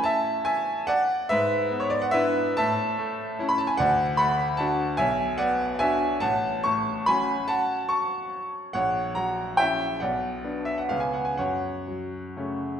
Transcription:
<<
  \new Staff \with { instrumentName = "Grand piano" } { \time 3/4 \key fis \minor \tempo 4 = 143 <e'' a''>4 <e'' gis''>4 <d'' fis''>4 | <b' e''>4~ <b' e''>16 cis''16 d''16 fis''16 <b' e''>4 | <e'' a''>2~ <e'' a''>16 b''16 a''16 gis''16 | <d'' fis''>4 <fis'' b''>4 <fis'' a''>4 |
<e'' gis''>4 <d'' fis''>4 <e'' gis''>4 | <fis'' a''>4 <a'' cis'''>4 <gis'' b''>4 | <fis'' a''>4 <a'' cis'''>4. r8 | <cis'' fis''>4 <fis'' ais''>4 <e'' g''>4 |
<d'' fis''>4. e''16 fis''16 eis''16 gis''16 fis''16 gis''16 | <cis'' fis''>2. | }
  \new Staff \with { instrumentName = "Grand piano" } { \time 3/4 \key fis \minor <a cis' e'>2. | gis,4 b4 <d' e'>4 | a,4 a4 <cis' e'>4 | d,4 a4 <d' fis'>4 |
b,,4 b4 <d' fis'>4 | a,,4 a,4 <fis cis' fis'>4~ | <fis cis' fis'>2. | ais,,4 fis4 <cis' e'>4 |
b,,4 <b d'>4 <cis, cis b cis'>4 | fis,4 fis4 <cis a cis'>4 | }
>>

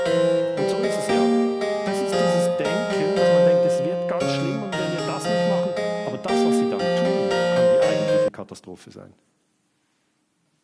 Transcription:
<<
  \new Staff \with { instrumentName = "Harpsichord" } { \time 4/4 \key des \major \tempo 4 = 58 c''4 g'4 aes'8 bes'8 c''4 | des''8 bes'16 aes'4~ aes'16 g'4 bes'16 c''16 des''16 c''16 | }
  \new Staff \with { instrumentName = "Harpsichord" } { \clef bass \time 4/4 \key des \major e8 g16 aes16 bes8 aes16 g16 f8 aes16 g16 f4 | des8 ees8 f8 aes8 bes8 f16 g16 f8 ees8 | }
>>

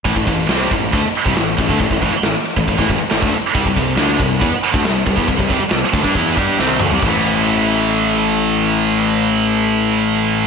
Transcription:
<<
  \new Staff \with { instrumentName = "Distorted electric guitar" } { \clef bass \time 4/4 \key a \minor \tempo 4 = 138 <a, e>16 <a, e>16 <a, e>8 <c g c'>8 <a, e>8 <d a>16 r8 <c g>16 <a, e>8 <a, e>16 <d a>16 | <a, e>16 <a, e>16 <a, e>16 r16 <a, e>16 r8 <a, e>16 <a, e>16 <a, e>16 <a, e>16 r16 <a, e>16 <d a>16 r8 | <c g>16 <c g>16 <c g>8 <d a d'>8 <c g>8 <e b>16 r8 <d a>16 <c g>8 <c g>16 <e b>16 | <c g>16 <c g>16 <c g>16 r16 <c g>16 r16 <d a>16 <g d'>16 <e b e'>8 <g d' g'>8 <c g c'>8 <d a>16 <c g>16 |
<a, e a>1~ | <a, e a>1 | }
  \new Staff \with { instrumentName = "Distorted electric guitar" } { \clef bass \time 4/4 \key a \minor <a, e>16 <a, e>16 <a, e>8 <c g c'>8 <a, e>8 <d a>16 r8 <c g>16 <a, e>8 <a, e>16 <d a>16 | <a, e>16 <a, e>16 <a, e>16 r16 <a, e>16 r8 <a, e>16 <a, e>16 <a, e>16 <a, e>16 r16 <a, e>16 <d a>16 r8 | <c g>16 <c g>16 <c g>8 <d a d'>8 <c g>8 <e b>16 r8 <d a>16 <c g>8 <c g>16 <e b>16 | <c g>16 <c g>16 <c g>16 r16 <c g>16 r16 <d a>16 <g d'>16 <e b e'>8 <g d' g'>8 <c g c'>8 <d a>16 <c g>16 |
<a, e a>1~ | <a, e a>1 | }
  \new Staff \with { instrumentName = "Fingered electric bass" } { \clef bass \time 4/4 \key a \minor a,,16 a,,16 a,,8 c,8 a,,8 d,16 r8 c,16 a,,8 a,,16 d,16 | a,,16 a,,16 a,,16 r16 a,,16 r8 a,,16 a,,16 a,,16 a,,16 r16 a,,16 d,16 r8 | c,16 c,16 c,8 d,8 c,8 e,16 r8 d,16 c,8 c,16 e,16 | c,16 c,16 c,16 r16 c,16 r16 d,16 g,16 e,8 g,8 c,8 d,16 c,16 |
a,,1~ | a,,1 | }
  \new DrumStaff \with { instrumentName = "Drums" } \drummode { \time 4/4 <bd cymr>16 bd16 <bd cymr>8 <cymr sn>8 <bd cymr>8 <bd cymr>8 cymr16 bd16 <cymr sn>8 <bd cymr>16 bd16 | <bd cymr>16 bd16 <bd cymr>8 <cymr sn>8 cymr16 bd16 <bd cymr>16 <bd sn>16 <bd cymr>8 <cymr sn>16 bd16 cymr8 | <bd cymr>16 bd16 <bd cymr>8 <cymr sn>8 <bd cymr>8 <bd cymr>8 cymr16 bd16 <cymr sn>8 <bd cymr>16 bd16 | <bd cymr>16 bd16 <bd cymr>8 <cymr sn>8 <bd cymr>16 bd16 <bd cymr>16 sn16 <bd cymr>8 sn16 tommh16 toml16 tomfh16 |
<cymc bd>4 r4 r4 r4 | r4 r4 r4 r4 | }
>>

